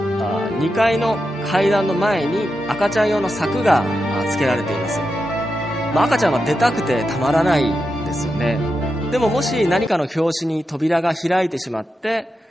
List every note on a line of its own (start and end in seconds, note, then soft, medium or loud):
0.00 0.27 G2 medium
0.00 0.27 G3 medium
0.00 0.29 G3 medium
0.00 0.27 G4 medium
0.00 0.28 G4 medium
0.00 0.29 G4 medium
0.00 0.30 G4 medium
0.27 0.50 A2 medium
0.27 0.50 A3 medium
0.27 0.51 A4 medium
0.27 0.50 A4 medium
0.27 0.51 A4 medium
0.49 0.71 F2 medium
0.49 0.59 F3 medium
0.49 0.72 F3 medium
0.49 0.71 F4 medium
0.49 0.70 F4 medium
0.49 0.73 F4 medium
0.49 0.72 F4 medium
0.70 0.92 G2 medium
0.70 0.92 G3 medium
0.70 0.93 G3 medium
0.70 0.91 G4 medium
0.70 0.92 G4 medium
0.70 0.93 G4 medium
0.70 0.92 G4 medium
0.70 0.93 G4 medium
0.70 0.78 G4 medium
0.92 2.13 D2 medium
0.92 1.51 D3 medium
0.92 2.13 A3 medium
0.92 2.13 D4 medium
0.92 1.02 F4 soft
0.92 1.01 F4 medium
0.92 1.16 F4 medium
0.92 2.13 D5 medium
0.92 1.03 F5 medium
0.92 2.13 A5 soft
0.92 1.03 D6 soft
1.03 1.13 D4 soft
1.03 1.15 D5 soft
1.03 1.14 A5 soft
1.13 1.24 F4 soft
1.13 1.22 G4 medium
1.13 1.32 G4 medium
1.13 1.25 F5 soft
1.13 1.24 D6 soft
1.24 1.34 D4 soft
1.24 1.35 D5 soft
1.24 1.35 A5 soft
1.33 1.44 F4 soft
1.33 1.43 A4 medium
1.33 1.55 A4 medium
1.33 1.45 F5 soft
1.33 1.44 D6 soft
1.44 1.55 D4 soft
1.44 1.56 D5 soft
1.44 1.55 A5 medium
1.55 1.66 F4 soft
1.55 1.76 A#4 medium
1.55 1.78 A#4 medium
1.55 1.66 F5 soft
1.55 1.65 D6 soft
1.66 1.76 D4 soft
1.66 1.76 D5 soft
1.66 1.76 A5 soft
1.75 1.85 F4 soft
1.75 1.97 A4 medium
1.75 1.99 A4 medium
1.75 1.86 F5 soft
1.75 1.86 D6 soft
1.86 1.97 D4 soft
1.86 1.97 D5 soft
1.86 1.97 A5 soft
1.96 2.07 F4 soft
1.96 2.05 C5 medium
1.96 2.19 C5 medium
1.96 2.07 F5 soft
1.96 2.08 D6 soft
2.07 2.18 D4 soft
2.07 2.18 D5 soft
2.07 2.17 A5 soft
2.16 3.40 A#1 medium
2.16 3.42 A#3 medium
2.16 3.40 D4 medium
2.16 2.28 F4 soft
2.16 3.20 A#4 medium
2.16 3.23 A#4 medium
2.16 3.39 D5 medium
2.16 2.27 F5 medium
2.16 3.19 A#5 medium
2.16 2.27 D6 medium
2.28 2.39 D4 soft
2.28 2.38 D5 soft
2.28 2.39 A#5 soft
2.39 2.49 F4 soft
2.39 2.49 F5 soft
2.39 2.49 D6 soft
2.49 2.60 D4 soft
2.49 2.60 D5 soft
2.49 2.59 A#5 soft
2.59 2.69 F4 soft
2.59 2.69 F5 soft
2.59 2.70 D6 soft
2.70 2.80 D4 soft
2.70 2.81 D5 soft
2.70 2.80 A#5 soft
2.80 2.91 F4 soft
2.80 2.91 F5 medium
2.80 2.91 D6 medium
2.90 3.01 D4 soft
2.90 3.01 D5 medium
2.90 3.01 A#5 medium
3.01 3.11 F4 soft
3.01 3.11 F5 soft
3.01 3.11 D6 medium
3.12 3.22 D4 soft
3.12 3.22 D5 soft
3.12 3.22 A#5 medium
3.21 3.32 F4 medium
3.21 3.41 A4 medium
3.21 3.30 A4 medium
3.21 3.32 F5 soft
3.21 3.33 D6 medium
3.32 3.43 D4 soft
3.32 3.42 D5 soft
3.32 3.43 A#5 soft
3.41 4.64 G1 medium
3.41 4.02 G3 medium
3.41 3.53 A#3 medium
3.41 4.02 D4 medium
3.41 3.51 G4 medium
3.41 3.51 G4 loud
3.41 4.02 D5 medium
3.41 3.52 G5 medium
3.41 4.03 A#5 medium
3.41 3.52 D6 medium
3.52 3.64 D4 medium
3.52 3.63 D5 soft
3.52 3.64 A#5 soft
3.62 3.74 A#3 soft
3.62 3.72 A#4 medium
3.62 3.83 A#4 medium
3.62 3.73 G5 medium
3.62 3.74 D6 medium
3.72 3.84 D4 medium
3.72 3.83 D5 medium
3.72 3.85 A#5 medium
3.84 3.93 A#3 medium
3.84 4.04 A4 medium
3.84 3.93 G5 medium
3.84 3.95 D6 medium
3.93 4.04 D4 soft
3.93 4.04 D5 medium
3.93 4.05 A#5 medium
4.03 4.65 G3 medium
4.03 4.14 A#3 medium
4.03 4.65 D4 medium
4.03 4.45 A#4 medium
4.03 4.45 A#4 loud
4.03 4.49 D5 medium
4.03 4.14 G5 medium
4.03 4.65 A#5 medium
4.03 4.15 D6 medium
4.15 4.25 D4 medium
4.15 4.25 D5 medium
4.15 4.26 A#5 medium
4.24 4.35 A#3 soft
4.24 4.34 G5 medium
4.24 4.35 D6 medium
4.36 4.46 D4 soft
4.36 4.46 D5 medium
4.36 4.46 A#5 medium
4.45 4.56 A#3 medium
4.45 4.53 C5 medium
4.45 4.55 C5 medium
4.45 4.56 G5 medium
4.45 4.56 D6 medium
4.56 4.67 D4 soft
4.56 4.67 D5 medium
4.56 4.67 A#5 medium
4.65 5.90 A1 medium
4.65 5.28 E3 medium
4.65 5.28 C#4 medium
4.65 4.77 E4 medium
4.65 4.87 C#5 loud
4.65 4.77 C#5 medium
4.65 5.28 E5 medium
4.65 4.76 E5 medium
4.65 5.28 A5 medium
4.65 4.76 C#6 medium
4.77 4.88 C#4 medium
4.77 4.88 C#5 medium
4.77 4.88 A5 medium
4.87 4.98 E4 soft
4.87 4.96 D5 medium
4.87 5.11 D5 medium
4.87 4.98 E5 medium
4.87 4.98 C#6 medium
4.96 5.08 C#4 medium
4.96 5.09 C#5 medium
4.96 5.09 A5 medium
5.08 5.18 E4 medium
5.08 5.16 C#5 medium
5.08 5.29 C#5 medium
5.08 5.18 E5 medium
5.08 5.19 C#6 medium
5.19 5.30 C#4 medium
5.19 5.30 C#5 medium
5.19 5.30 A5 medium
5.29 5.60 E3 medium
5.29 5.91 C#4 medium
5.29 5.41 E4 medium
5.29 5.91 E5 medium
5.29 5.70 E5 loud
5.29 5.71 E5 medium
5.29 5.41 E5 medium
5.29 5.91 A5 medium
5.29 5.41 C#6 medium
5.40 5.51 C#4 soft
5.40 5.51 C#5 medium
5.40 5.51 A5 medium
5.50 5.61 E4 medium
5.50 5.61 E5 medium
5.50 5.60 C#6 medium
5.62 5.93 F3 medium
5.62 5.72 C#4 soft
5.62 5.72 C#5 medium
5.62 5.72 A5 medium
5.70 5.83 E4 medium
5.70 5.94 C#5 medium
5.70 5.93 C#5 medium
5.70 5.83 E5 medium
5.70 5.82 C#6 medium
5.82 5.93 C#4 medium
5.82 5.93 C#5 medium
5.82 5.93 A5 soft
5.92 6.56 A#1 medium
5.92 6.57 G3 medium
5.92 6.03 A#3 medium
5.92 6.14 D4 medium
5.92 6.57 D4 medium
5.92 6.14 D4 loud
5.92 6.02 G5 medium
5.92 6.07 G5 medium
5.92 6.03 A#5 medium
5.92 6.53 A#5 medium
6.02 6.14 D4 medium
6.02 6.14 G5 medium
6.02 6.13 A#5 soft
6.13 6.24 A#3 soft
6.13 6.36 E4 medium
6.13 6.35 E4 medium
6.13 6.25 G5 medium
6.13 6.25 A#5 medium
6.23 6.35 D4 medium
6.23 6.55 F5 medium
6.23 6.35 G5 medium
6.23 6.35 A#5 medium
6.34 6.45 A#3 medium
6.34 6.57 F4 medium
6.34 6.46 G5 medium
6.34 6.45 A#5 medium
6.45 6.56 D4 medium
6.45 6.55 G5 medium
6.45 6.58 A#5 soft
6.55 7.24 A1 medium
6.55 7.24 E3 medium
6.55 7.24 C#4 medium
6.55 6.66 E4 medium
6.55 7.03 G4 medium
6.55 7.00 G4 medium
6.55 7.22 E5 medium
6.55 6.68 E5 medium
6.55 6.67 G5 medium
6.55 7.23 A5 medium
6.66 6.78 C#4 medium
6.66 6.79 C#5 medium
6.66 6.79 A5 medium
6.77 6.89 E4 soft
6.77 6.91 E5 medium
6.77 6.91 G5 soft
6.89 7.01 C#4 soft
6.89 7.02 C#5 medium
6.89 7.01 A5 medium
7.00 7.11 E4 medium
7.00 7.23 E4 medium
7.00 7.10 E4 medium
7.00 7.12 E5 medium
7.00 7.12 G5 medium
7.11 7.23 C#4 soft
7.11 7.24 C#5 soft
7.11 7.24 A5 soft
7.22 8.36 D2 medium
7.22 8.34 F3 medium
7.22 8.36 D4 medium
7.22 7.90 D4 medium
7.22 7.34 F4 soft
7.22 8.34 F5 medium
7.22 7.34 F5 medium
7.22 8.34 A5 medium
7.22 7.35 D6 medium
7.34 7.46 D4 medium
7.34 7.47 D5 soft
7.34 7.47 A5 soft
7.46 7.55 D3 soft
7.46 7.58 F4 soft
7.46 7.58 F5 medium
7.46 7.58 D6 soft
7.58 7.69 D4 medium
7.58 7.69 D5 medium
7.58 7.69 A5 soft
7.64 7.71 D3 soft
7.64 7.79 F5 medium
7.64 7.79 D6 medium
7.69 7.78 D3 soft
7.69 7.80 F4 soft
7.79 7.87 D3 medium
7.79 7.91 D4 soft
7.79 7.91 D5 soft
7.79 7.92 A5 soft
7.88 7.94 D3 medium
7.88 8.03 F4 soft
7.88 8.02 F5 medium
7.92 8.02 D3 medium
7.92 8.03 D6 medium
8.02 8.10 D3 medium
8.02 8.14 D4 soft
8.02 8.14 D5 soft
8.02 8.14 A5 soft
8.11 8.18 D3 medium
8.11 8.25 F4 soft
8.11 8.24 F5 medium
8.11 8.25 D6 soft
8.19 8.26 D3 medium
8.24 8.34 D3 medium
8.24 8.37 D4 soft
8.24 8.36 D5 medium
8.24 8.37 A5 soft
8.35 8.42 D3 medium
8.35 8.48 F4 medium
8.35 8.48 F5 soft
8.35 8.48 D6 soft
8.43 8.50 D3 medium
8.47 8.58 D3 medium
8.47 8.57 D4 soft
8.47 8.58 D5 soft
8.47 8.59 A5 soft
8.58 9.15 D2 medium
8.58 8.79 D3 medium
8.58 9.19 D3 medium
8.58 9.15 D3 medium
8.58 8.67 A3 medium
8.58 8.66 D4 medium
8.58 8.79 F4 medium
8.58 8.67 F4 medium
8.58 8.68 A4 medium
8.58 8.67 A4 medium
8.58 8.68 D5 medium
8.58 8.69 F5 medium
8.80 9.02 E3 medium
8.80 8.88 A3 medium
8.80 8.88 D4 soft
8.80 8.89 F4 medium
8.80 8.86 G4 medium
8.80 8.89 A4 medium
8.80 9.02 E5 medium
8.80 8.91 F5 medium
9.01 9.11 F3 medium
9.01 9.09 A3 medium
9.01 9.09 D4 soft
9.01 9.09 F4 medium
9.01 9.09 A4 medium
9.01 9.11 A4 soft
9.01 9.08 A4 medium
9.01 9.11 F5 soft
9.01 9.23 F5 medium
9.21 9.78 D2 medium
9.21 9.78 D3 medium
9.21 9.43 G3 medium
9.21 9.29 A3 medium
9.21 9.30 D4 medium
9.21 9.30 F4 medium
9.21 9.30 A4 medium
9.21 9.33 A4 medium
9.21 9.44 A#4 medium
9.21 9.33 F5 medium
9.21 9.44 G5 medium
9.43 9.65 F3 medium
9.43 9.52 A3 medium
9.43 9.51 D4 medium
9.43 9.52 F4 medium
9.43 9.51 A4 medium
9.43 9.54 A4 medium
9.43 9.65 A4 medium
9.43 9.54 F5 soft
9.43 9.65 F5 medium
9.64 9.72 A3 soft
9.64 9.85 A3 medium
9.64 9.72 D4 medium
9.64 9.72 F4 medium
9.64 9.72 A4 soft
9.64 9.75 A4 medium
9.64 9.87 C5 medium
9.64 9.75 F5 medium
9.64 9.86 A5 medium